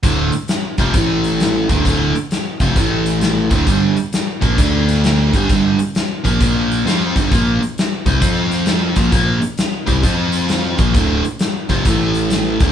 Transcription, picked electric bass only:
X:1
M:4/4
L:1/8
Q:"Swing" 1/4=132
K:Dm
V:1 name="Picked electric bass" clef=bass
D,,, z2 F,,, A,,,3 D,,, | D,,, z2 F,,, A,,,3 D,,, | G,,, z2 B,,, D,,3 G,,, | G,,, z2 B,,, B,,,2 F,, G,,, |
B,,, z2 C,, F,,3 B,,, | B,,, z2 C,, F,,3 B,,, | D,,, z2 F,,, A,,,3 D,,, |]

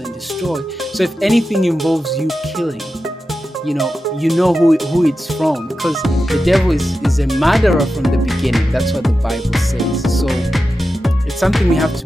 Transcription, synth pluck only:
X:1
M:4/4
L:1/16
Q:"Swing 16ths" 1/4=120
K:Bbdor
V:1 name="Synth pluck"
c z G z A z c z G z A z c z A z | c z e z A z c z e z A z c z e z | A z c z e z A z c z A z e' z c' e | A z B z d z A z B z d z A z B z |
d z A z B z d z A z B z d z A z | B z d z A z B z d z A z B z d z |]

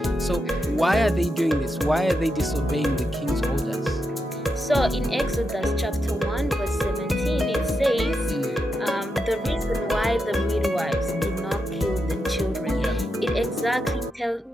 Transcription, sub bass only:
X:1
M:4/4
L:1/16
Q:1/4=102
K:C#m
V:1 name="Sub bass" clef=bass
E,,,3 E,,, z2 C,,3 z6 z | B,,,3 B,,, z2 A,,,3 z6 z | E,,,3 E,,, z2 C,,2 C,,2 z B,,, z C,, F,,, z | B,,,3 B,,, z2 A,,,3 z6 z |
E,,,3 E,,, z2 C,,3 z6 z | B,,,3 B,,, z2 A,,,3 z6 z |]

